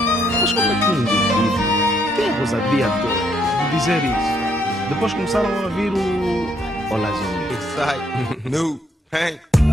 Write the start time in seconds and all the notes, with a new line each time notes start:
Already playing: A#3
0.06 F2 D#5 D#6
0.31 F5 F6
0.56 G#2 C4 G5 G6
0.81 D#5 D#6
1.06 G2 A#3 D5 D6
1.30 C5 C6
1.56 G#2 D#4 A#4 A#5
2.07 A#2 D4
2.57 G#2 C4 C5
2.83 D#4 D#5
3.07 F2 A#4 A#5
3.32 G#4 G#5
3.58 A2 C4 F#4 F#5
3.72 F4 F5
3.85 F#4 F#5
4.11 A#2 D#4 G4 G5
4.65 G2 C4
4.91 D#4
5.18 A#2 A#4
5.44 G#4
5.70 D#2 C4 D#4
5.95 G4
6.20 A#3 A#4 G5
6.47 A#4
6.58 G4
6.72 G2 A#3
6.97 D#4 C5
7.23 F2 D4 A#4 D5
7.50 G#4
7.74 C4 F5
7.99 G4 G5
8.24 D2 A#3 F4 G#5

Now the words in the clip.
Mas como é que um indivíduo tem a ousadia de, de dizer isso? Depois começaram a vir o. Olá, Zomi. Big sight, new, Hank,